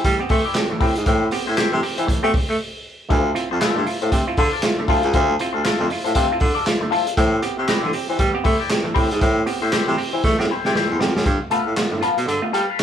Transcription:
0.04 A2 E3 G3, muted clean electric guitar stroke, kick, closed hi-hat
0.19 B3 C4 G4, muted clean electric guitar stroke
0.29 A3 C4 E4 G4 C5, kick, open hi-hat
0.45 E4 G4 D5
0.55 C4 G4, muted clean electric guitar stroke, snare, clap, closed hi-hat
0.71 A2 E3, muted clean electric guitar stroke
0.80 A2 C4 E4 G4 C5, kick, open hi-hat
0.95 G#2, muted clean electric guitar stroke, closed hi-hat
1.06 A2 E3 E4 G4 C5, kick, closed hi-hat
1.22 C4 G4
1.31 B3 C4 G4, muted clean electric guitar stroke, open hi-hat
1.47 A2 E4 G4 C5
1.56 C4 E4 G4 C5, snare, clap, closed hi-hat
1.72 A2 C3 E3
1.83 C4 G4, open hi-hat
1.98 E3 E4 G4 C5, closed hi-hat
2.07 A2 E3, kick, closed hi-hat
2.23 A3 B3 C4 E4 G4 C5
2.32 C4 G4, muted clean electric guitar stroke, kick, open hi-hat
2.49 A3, muted clean electric guitar stroke
3.09 D2 D3 A3 F4 A4 C5, kick, closed hi-hat
3.24 E4 F4
3.34 C4 E4 F4, muted clean electric guitar stroke, closed hi-hat
3.51 F2 F4 A4 C5
3.60 E4 F4 A4 C5, snare, clap, closed hi-hat
3.75 G2 D3 A3
3.86 E4 F4, muted clean electric guitar stroke, open hi-hat
4.02 A2 F4 A4 C5, closed hi-hat
4.11 C3 D3 A3, muted clean electric guitar stroke, kick, closed hi-hat
4.27 C4 E4 F4, muted clean electric guitar stroke
4.37 D3 E4 F4 A4 C5, kick, open hi-hat
4.52 F4 A4 D5
4.62 E4 F4, muted clean electric guitar stroke, snare, clap, closed hi-hat
4.79 D3 A3, muted clean electric guitar stroke
4.88 D2 E4 F4 A4 C5, kick, open hi-hat
5.03 C#2, muted clean electric guitar stroke, closed hi-hat
5.13 D2 D3 A3 F4 A4 C5, kick, closed hi-hat
5.31 E4 F4
5.39 C4 E4 F4, muted clean electric guitar stroke, closed hi-hat
5.53 D2 F4 A4 C5
5.64 E4 F4 A4 C5, snare, clap, closed hi-hat
5.80 F2 D3 A3
5.88 E4 F4, muted clean electric guitar stroke, open hi-hat
6.04 A2 F4 A4 C5, closed hi-hat
6.15 C3 D3 A3 F4 A4 C5, kick, closed hi-hat
6.32 C4 E4 F4
6.40 D3 E4 F4, muted clean electric guitar stroke, kick, open hi-hat
6.55 F4 A4 D5
6.65 E4 F4, muted clean electric guitar stroke, snare, clap, closed hi-hat
6.81 D3 A3, muted clean electric guitar stroke
6.91 E4 F4 A4 C5, open hi-hat
7.07 muted clean electric guitar stroke, closed hi-hat
7.17 A2 E3 E4 G4 C5, kick, closed hi-hat
7.33 C4 G4
7.42 B3 C4 G4, muted clean electric guitar stroke, closed hi-hat
7.58 C3 E4 G4 C5
7.68 C4 E4 G4 C5, snare, clap, closed hi-hat
7.83 A2 D3 E3
7.93 C4 G4, muted clean electric guitar stroke, open hi-hat
8.09 E3 E4 G4 C5
8.19 A2 E3 G3, muted clean electric guitar stroke, kick, closed hi-hat
8.34 B3 C4 G4, muted clean electric guitar stroke
8.44 A3 C4 E4 G4 C5, kick, open hi-hat
8.60 E4 G4 D5
8.69 C4 G4, snare, clap, closed hi-hat
8.83 A2 E3, muted clean electric guitar stroke
8.94 A2 C4 E4 G4 C5, kick, open hi-hat
9.11 G#2, muted clean electric guitar stroke, closed hi-hat
9.21 A2 E3 E4 G4 C5, kick, closed hi-hat
9.35 C4 G4
9.46 B3 C4 G4, muted clean electric guitar stroke, open hi-hat
9.62 A2 E4 G4 C5
9.72 C4 E4 G4 C5, snare, clap, closed hi-hat
9.88 A2 C3 E3
9.97 C4 G4, muted clean electric guitar stroke, open hi-hat
10.13 E3 E4 G4 C5
10.24 A2 E3 A3, kick, snare
10.39 A2 B3 C4 G4, muted clean electric guitar stroke, snare
10.49 C4 E4 G4 C5
10.65 C3 E4 G4 D5, snare
10.75 A2 E3 E4 G4 C5, snare
10.90 E2
10.99 F2 B3 C4 G4, muted clean electric guitar stroke, snare
11.15 F#2 C4 G4, muted clean electric guitar stroke, snare
11.25 G2 D3, kick, closed hi-hat
11.40 B3 F4
11.50 A3 B3 F4 A4 B4 F5, closed hi-hat
11.66 A2
11.76 A2 B3 F4, muted clean electric guitar stroke, snare, clap, closed hi-hat
11.91 G2 A2 D3, muted clean electric guitar stroke
12.01 B3 F4 A4 B4 F5, closed hi-hat
12.17 B2, muted clean electric guitar stroke, closed hi-hat
12.26 G2 D3, muted clean electric guitar stroke, closed hi-hat
12.42 A3 B3 F4, muted clean electric guitar stroke
12.52 G3 B3 F4 A4 B4 F5, closed hi-hat
12.70 A4 B4 F5
12.79 G2, closed hi-hat

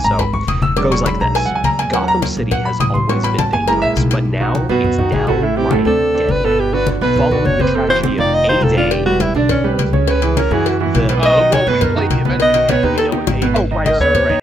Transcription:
0.04 G#1 A#5, high conga
0.19 B5, cowbell, high conga, low conga
0.33 C#6, high conga, low conga
0.47 E1 D#6, cowbell, high conga
0.62 E6, high conga
0.76 F#3 G#3 D4 D6, cowbell, high conga
0.91 C#6, cowbell, high conga
1.06 B5, cowbell, high conga
1.20 B1 A#5, high conga
1.35 G#5, cowbell, high conga
1.46 C#2 F#5, high conga
1.55 G#5
1.64 D#2 A#5, cowbell, high conga
1.78 G#5, cowbell, high conga
1.93 F#3 A#3 C#4 F#5, cowbell, high conga
2.08 A#5, high conga
2.22 cowbell, high conga
2.37 A#1, high conga
2.51 F#5, cowbell, high conga, low conga
2.65 B5, high conga
2.80 A1 D#6, cowbell, high conga
2.94 C6, high conga
3.09 G3 B3 C#4 F#4 C#6, cowbell, high conga
3.24 B5, cowbell, high conga
3.38 A5, cowbell, high conga
3.53 F#1 G#5, high conga
3.67 G#3 A#3 E4 A#5, cowbell, high conga
3.82 A#1 E5, high conga
3.96 B1, cowbell, high conga
4.11 cowbell
4.26 high conga
4.40 D#3 D#4 F#4, high conga
4.55 high conga
4.69 F#2 B2 B3 F#4 B4, high conga
4.84 high conga, low conga
4.99 D#3 D#4 F#4, high conga, low conga
5.12 A1 G#4, high conga
5.27 A2 A3 F#4 A4, high conga
5.42 A2 A3 E4 A4, high conga
5.56 C3 C4 E4 G4, high conga
5.71 A2 A3 A4, high conga
5.85 D2 C3 C4 D4 A4, high conga
6.00 high conga
6.14 C3 C4 D4, high conga
6.29 G1 B4, high conga
6.44 B2 B3 A4 B4, high conga
6.58 G4, high conga
6.73 D3 D4 F#4 B4, high conga
6.87 high conga
7.01 B1 B2 B3 B4, high conga
7.16 high conga, low conga
7.31 D3 D4 F#4, high conga, low conga
7.45 F#1 C#5, high conga
7.60 C3 C4 B4 C5, high conga
7.75 C3 C4 A4 C5, high conga
7.88 E3 E4 F#4 C5, high conga
8.03 C3 C4 C5, high conga
8.18 F1 D#3 D#4 F4 D5, high conga
8.33 D#5, high conga
8.47 D#3 D#4 F4 C5, high conga
8.61 E1 A4, high conga
8.76 D3 D4 F4 D5, high conga
8.91 G4, cowbell, high conga
9.06 G3 F#4 G4 B4, high conga
9.20 E4, cowbell, high conga
9.35 B1 D3 D4 D5, high conga
9.49 C#4, cowbell, high conga, low conga
9.64 G3 G4 B4, high conga
9.78 C#2, cowbell, high conga
9.93 C#3 C#4 C#5, high conga
10.08 C#3 C#4 B4 C#5, cowbell, high conga
10.21 E3 E4 G#4, cowbell, high conga
10.36 C#3 C#4 A#4 C#5, cowbell, high conga
10.51 F#2 E3 E4 F#4 G#4, high conga
10.66 F#4, cowbell, high conga
10.80 E3 E4 F#4, high conga
10.94 B1, cowbell, high conga
11.09 B2 B3 B4, cowbell
11.23 D#5, cowbell, high conga
11.38 D#3 D#4 F#4, high conga
11.52 C#5, cowbell, high conga
11.67 F#2 B2 B3 B4, high conga
11.81 A#4, cowbell, high conga, low conga
11.96 D#3 D#4 F#4, high conga
12.10 B1, cowbell, high conga
12.25 B2 B3 B4, high conga
12.40 B2 B3 B4 D#5, cowbell, high conga
12.54 D#3 D#4 F#4, cowbell, high conga
12.69 B2 B3 B4 C#5, cowbell, high conga
12.83 D#2 D#3 D#4 G4 B4, high conga
12.98 A4, cowbell, high conga
13.12 D#3 D#4 G4, high bongo, high conga
13.27 G#1, cowbell, high bongo, high conga
13.42 B2 B3 B4, cowbell, low bongo
13.56 cowbell, high conga
13.71 D#3 D#4 D#5, high conga
13.86 D#5, cowbell, high conga
14.00 D#2 B3 B4 C#5 B5, high conga
14.15 cowbell, high conga, low conga
14.29 D#3 D#4 D#5, high conga, low conga

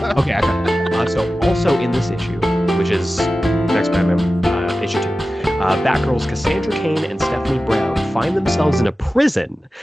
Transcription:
Already playing: D2 C3 A3 F4 G4
0.17 E2, kick, snare
0.42 F2 F3 C4 E4 A4 C5, kick, snare
0.67 A4, cross-stick, snare
0.91 C4 E4 A4, snare
1.17 A1, kick, snare
1.42 A1 F3 F4, kick, cross-stick, snare
1.67 C4 F4 A4, snare
1.93 A1, snare
2.17 kick, snare
2.42 F2 F3 C4 E4 A4, kick, cross-stick, snare
2.67 G4, snare
2.92 snare
3.17 A1 C4 E4 F4 A4, kick, cross-stick, snare
3.42 A1 F3 E4, kick, snare
3.68 C4 D4 E4 A4, snare
3.92 F2, cross-stick, snare
4.18 kick, snare
4.43 G2 G3 B3 F4 A4, kick, snare
4.68 cross-stick, snare
4.93 B3 F4 G4 A4, snare
5.19 D2, kick, snare
5.44 D2 D3 A4, kick, cross-stick, snare
5.69 B3 F4 G4 A4, snare
5.94 D2, snare
6.19 kick, snare
6.43 G2 F3 A#3 D4 A#4, kick, cross-stick, snare
6.70 G4, snare
6.95 snare
7.20 D2 A#3 E4 G4 C5, kick, cross-stick, snare
7.45 C2 C3, kick, snare
7.69 A#3 E4 G4, snare
7.95 G2, cross-stick, snare
8.21 kick, snare
8.45 F2 F3 A3 D4 F4 G4
8.73 G4

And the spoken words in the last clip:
Okay, I got it. Uh, so also in this issue, which is next Batman uh, issue two. Uh, Batgirls Cassandra Cain and Stephanie Brown find themselves in a prison